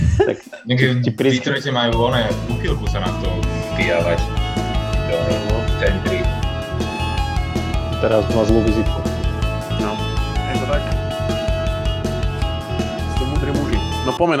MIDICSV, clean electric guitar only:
0, 0, Header, 1, 2, 480
1, 0, Start_track
1, 0, Key_signature, 3, "major"
1, 0, Tempo, 375235
1, 532, Time_signature, 4, 2, 24, 8
1, 18129, End_track
2, 0, Start_track
2, 0, Title_t, "Clean electric guitar"
2, 0, Program_c, 0, 27
2, 2462, Note_on_c, 0, 73, 84
2, 2803, Note_off_c, 0, 73, 0
2, 2828, Note_on_c, 0, 71, 57
2, 3167, Note_off_c, 0, 71, 0
2, 3183, Note_on_c, 0, 69, 61
2, 3638, Note_off_c, 0, 69, 0
2, 3667, Note_on_c, 0, 66, 71
2, 3899, Note_off_c, 0, 66, 0
2, 3904, Note_on_c, 0, 64, 68
2, 4128, Note_off_c, 0, 64, 0
2, 4144, Note_on_c, 0, 64, 65
2, 4382, Note_off_c, 0, 64, 0
2, 4387, Note_on_c, 0, 69, 91
2, 4727, Note_off_c, 0, 69, 0
2, 4750, Note_on_c, 0, 68, 72
2, 4859, Note_off_c, 0, 68, 0
2, 4874, Note_on_c, 0, 68, 80
2, 5113, Note_off_c, 0, 68, 0
2, 5113, Note_on_c, 0, 69, 79
2, 5337, Note_off_c, 0, 69, 0
2, 5353, Note_on_c, 0, 69, 89
2, 5587, Note_off_c, 0, 69, 0
2, 5592, Note_on_c, 0, 68, 80
2, 5831, Note_off_c, 0, 68, 0
2, 5831, Note_on_c, 0, 66, 88
2, 6062, Note_off_c, 0, 66, 0
2, 6067, Note_on_c, 0, 68, 74
2, 6301, Note_off_c, 0, 68, 0
2, 6306, Note_on_c, 0, 69, 84
2, 6543, Note_off_c, 0, 69, 0
2, 6548, Note_on_c, 0, 66, 84
2, 6779, Note_off_c, 0, 66, 0
2, 6784, Note_on_c, 0, 68, 84
2, 7020, Note_off_c, 0, 68, 0
2, 7025, Note_on_c, 0, 69, 79
2, 7250, Note_off_c, 0, 69, 0
2, 7265, Note_on_c, 0, 69, 92
2, 7492, Note_off_c, 0, 69, 0
2, 7497, Note_on_c, 0, 68, 75
2, 7737, Note_off_c, 0, 68, 0
2, 7742, Note_on_c, 0, 66, 86
2, 7980, Note_off_c, 0, 66, 0
2, 7985, Note_on_c, 0, 69, 76
2, 8222, Note_off_c, 0, 69, 0
2, 8227, Note_on_c, 0, 68, 105
2, 8587, Note_off_c, 0, 68, 0
2, 8587, Note_on_c, 0, 66, 81
2, 8694, Note_off_c, 0, 66, 0
2, 8709, Note_on_c, 0, 66, 84
2, 8943, Note_off_c, 0, 66, 0
2, 8948, Note_on_c, 0, 68, 76
2, 9163, Note_off_c, 0, 68, 0
2, 9179, Note_on_c, 0, 68, 103
2, 9422, Note_off_c, 0, 68, 0
2, 9422, Note_on_c, 0, 66, 77
2, 9656, Note_off_c, 0, 66, 0
2, 9656, Note_on_c, 0, 64, 88
2, 9896, Note_off_c, 0, 64, 0
2, 9901, Note_on_c, 0, 68, 82
2, 10131, Note_off_c, 0, 68, 0
2, 10136, Note_on_c, 0, 69, 100
2, 10368, Note_off_c, 0, 69, 0
2, 10373, Note_on_c, 0, 66, 77
2, 10615, Note_off_c, 0, 66, 0
2, 10623, Note_on_c, 0, 68, 76
2, 10862, Note_off_c, 0, 68, 0
2, 10862, Note_on_c, 0, 69, 71
2, 11087, Note_off_c, 0, 69, 0
2, 11103, Note_on_c, 0, 69, 92
2, 11339, Note_off_c, 0, 69, 0
2, 11344, Note_on_c, 0, 68, 74
2, 11587, Note_off_c, 0, 68, 0
2, 11587, Note_on_c, 0, 66, 83
2, 11816, Note_off_c, 0, 66, 0
2, 11821, Note_on_c, 0, 69, 66
2, 12043, Note_off_c, 0, 69, 0
2, 12058, Note_on_c, 0, 69, 95
2, 12394, Note_off_c, 0, 69, 0
2, 12414, Note_on_c, 0, 68, 73
2, 12513, Note_off_c, 0, 68, 0
2, 12528, Note_on_c, 0, 68, 86
2, 12770, Note_off_c, 0, 68, 0
2, 12775, Note_on_c, 0, 69, 82
2, 12997, Note_off_c, 0, 69, 0
2, 13012, Note_on_c, 0, 69, 93
2, 13250, Note_off_c, 0, 69, 0
2, 13250, Note_on_c, 0, 68, 77
2, 13480, Note_off_c, 0, 68, 0
2, 13485, Note_on_c, 0, 66, 88
2, 13720, Note_off_c, 0, 66, 0
2, 13725, Note_on_c, 0, 68, 79
2, 13967, Note_off_c, 0, 68, 0
2, 13967, Note_on_c, 0, 69, 91
2, 14202, Note_off_c, 0, 69, 0
2, 14207, Note_on_c, 0, 66, 74
2, 14441, Note_off_c, 0, 66, 0
2, 14446, Note_on_c, 0, 68, 82
2, 14683, Note_off_c, 0, 68, 0
2, 14689, Note_on_c, 0, 69, 76
2, 14908, Note_off_c, 0, 69, 0
2, 14924, Note_on_c, 0, 69, 87
2, 15162, Note_off_c, 0, 69, 0
2, 15168, Note_on_c, 0, 68, 74
2, 15408, Note_off_c, 0, 68, 0
2, 15408, Note_on_c, 0, 66, 84
2, 15636, Note_off_c, 0, 66, 0
2, 15641, Note_on_c, 0, 69, 74
2, 15884, Note_off_c, 0, 69, 0
2, 15889, Note_on_c, 0, 68, 101
2, 16226, Note_off_c, 0, 68, 0
2, 16240, Note_on_c, 0, 66, 75
2, 16348, Note_off_c, 0, 66, 0
2, 16363, Note_on_c, 0, 66, 84
2, 16605, Note_off_c, 0, 66, 0
2, 16605, Note_on_c, 0, 68, 77
2, 16827, Note_off_c, 0, 68, 0
2, 16842, Note_on_c, 0, 68, 87
2, 17082, Note_off_c, 0, 68, 0
2, 17087, Note_on_c, 0, 66, 70
2, 17324, Note_off_c, 0, 66, 0
2, 17324, Note_on_c, 0, 64, 87
2, 17553, Note_off_c, 0, 64, 0
2, 17558, Note_on_c, 0, 68, 81
2, 17797, Note_off_c, 0, 68, 0
2, 17803, Note_on_c, 0, 69, 96
2, 18045, Note_off_c, 0, 69, 0
2, 18053, Note_on_c, 0, 66, 74
2, 18129, Note_off_c, 0, 66, 0
2, 18129, End_track
0, 0, End_of_file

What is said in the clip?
Tak ti prísť... Detroite majú oné uchylku sa na to vyjavať. Títo no, no. centri. Teraz má zlú vizitku. No, je to tak. Ste múdri muži. No poďme